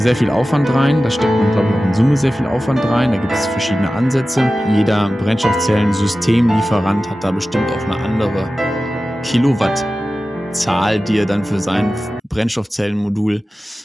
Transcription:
grand piano
Already playing: A1 E2 E3 C4 A4 C5
0.13 D3
0.49 E3
0.64 B3 B4
0.84 E2
1.19 A1 A3 E4 A4
1.57 E3
1.91 E2
2.26 D2
2.61 E3
2.76 D4 D5
2.96 E2
3.29 G1 G2 E4 B4 E5
3.67 E3
4.04 B3
4.37 A3 G4 E5 G5
4.75 E3
5.10 B3
5.43 F2 B4 F5 B5
5.80 D3
6.14 F3
6.49 E3 A4 F5 A5
6.86 F3
7.21 D3
7.54 E1 E2 C4 G4 C5
7.91 C3
8.25 E3
8.58 D3 E4 C5 E5
8.94 E3
9.29 C3
9.61 D2 G4 D5 G5
9.98 D3
10.34 F3
10.67 E3 F4 D5 F5
11.04 F3
11.40 D3
11.74 D#1 D#2 F#4 D#5 F#5
12.11 B2

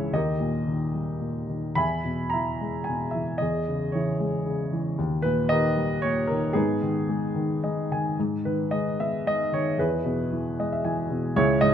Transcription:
grand piano
Already playing: C#2 G#2 C#3 E3 E4 G#4 C#5 E5
0.13 D#2 G4 A#4 D#5
0.40 A#2
0.66 D#3
0.94 G3
1.21 A#2
1.49 D#3
1.75 E2 E5 G#5 B5
2.04 B2
2.30 E5 A#5
2.34 E3
2.61 G#3
2.84 G#5
2.89 B2
3.11 E3 E5
3.38 E2 D#5
3.42 G#4
3.68 C#3
3.92 E3 E4 G#4 C#5
4.20 G#3
4.46 C#3
4.72 E3
4.98 D#2
5.22 A#2 B4
5.49 D#3 G4 A#4 D#5
5.76 G3
6.02 A#2 C#5
6.27 D#3 A#4
6.53 G#2 B3 D#4 G#4
6.82 D#3
7.09 G#3
7.35 D#3
7.63 G#3 D#5
7.92 D#3 G#5
8.19 G#2
8.45 D#3 B4
8.71 G#3 D#5
8.99 B3 E5
9.26 G#3 D#5
9.52 D#3 C#5
9.78 E2 E4 G#4 B4
10.05 B2
10.32 E3
10.59 G#3 D#5
10.72 E5
10.85 E3 G#5
11.10 B2
11.36 C#2 E4 G#4 C#5
11.61 G#2 D#5

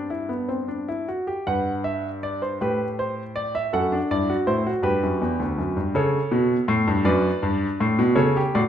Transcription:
grand piano
Already playing: G2 G5
0.10 E4
0.29 B3
0.48 C4
0.68 D4
0.88 E4
1.08 F#4
1.27 G4
1.47 G2 B4 F#5
1.84 E5
2.23 D5
2.42 C5
2.61 A2 G4 B4
2.99 C5
3.36 D5
3.55 E5
3.73 F#2 A4 F#5
3.92 D4
4.11 G2 E4 D5
4.30 F#4
4.47 A2 E4 C5
4.67 F#4
4.83 G2 G4 B4
5.03 F#2
5.21 E2
5.40 D2
5.58 F#2
5.77 G2
5.95 C#3 A4 C#5
6.31 B2
6.68 A2
6.88 G2
7.05 F#2 B4 D5
7.43 G2
7.80 A2
7.99 B2
8.15 C#3 A4 C#5
8.37 G4
8.55 A2 F#4 D5

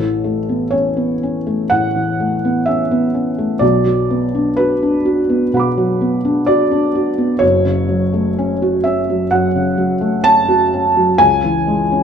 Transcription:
felt piano
Already playing: A1 A2 A4
0.00 E3
0.24 A3
0.49 B3
0.71 C#4 C#5
0.97 B3
1.23 C#4
1.47 A3
1.70 A2 F#5
1.96 E3
2.20 A3
2.45 B3
2.66 C#4 E5
2.91 B3
3.14 C#4
3.38 A3
3.59 B1 B2 D5
3.85 F#3
4.10 B3
4.35 D4
4.57 F#4 B4
4.82 D4
5.05 F#4
5.29 B3
5.54 B2 F#5 B5
5.59 D6
5.77 F#3
6.01 B3
6.25 D4
6.46 F#4 D5
6.71 D4
6.95 F#4
7.18 B3
7.39 F#1 F#2 C#5
7.65 C#3
7.89 F#3
8.14 A3
8.38 C#4
8.62 F#4
8.84 C#4 E5
9.10 F#3
9.31 F#2 F#5
9.55 C#3
9.78 F#3
10.01 A3
10.24 C#4 A5
10.48 F#4
10.74 C#4
10.97 F#3
11.18 C#2 C#3 G#5
11.44 E3
11.67 G#3
11.92 C#4

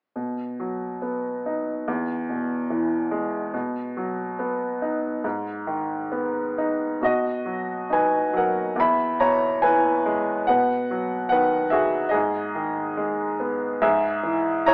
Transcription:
upright piano
0.16 B2
0.60 F#3
1.02 B3
1.46 D#4
1.88 E2
2.29 B2
2.70 E3
3.11 G#3
3.54 B2
3.97 F#3
4.39 B3
4.82 D#4
5.24 G#2
5.67 D#3
6.12 B3
6.58 D#4
7.01 B2 F#4 D#5
7.45 F#3
7.90 D#4 B4 G#5
8.33 F#3 A#4 F#5
8.76 E2 E5
8.80 B5
9.20 B2 C#5 A#5
9.62 E3 B4 G#5
10.06 G#3
10.47 B2 B4 F#5
10.91 F#3
11.29 D#3 B4 F#5
11.70 F#4 G#4 E5
12.09 G#4 D#5
12.14 G#2
12.55 D#3
12.97 G#3
13.40 B3
13.82 G#2 G#4 E5
14.23 E3
14.66 E4 C#5 A#5

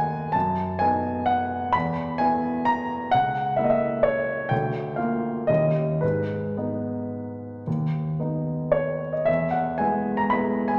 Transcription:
grand piano
Already playing: D#2 A#3 D#4 F#5 G#5 A#5
0.32 F#2 A5
0.79 B3 D#4 G#5
1.26 F#5
1.73 E2 B5
2.18 B3 E4 G#5
2.65 A#5
3.11 C#2 F#5
3.56 A#3 E4 E5
3.64 D#5
3.70 E5
4.03 C#5
4.49 D2 G5
4.96 A#3 F4 F5
5.47 D#2 G3 C#4 E4 D#5
6.01 G#2 B4
6.57 B3 D#4
7.67 D#2
8.20 B3 D#4
8.72 C#5
9.13 D#5
9.25 E2 E5
9.51 F#5
9.78 G#3 B3 E4 G#5
10.17 A#5
10.30 G#3 B3 E4 B5
10.68 G#5

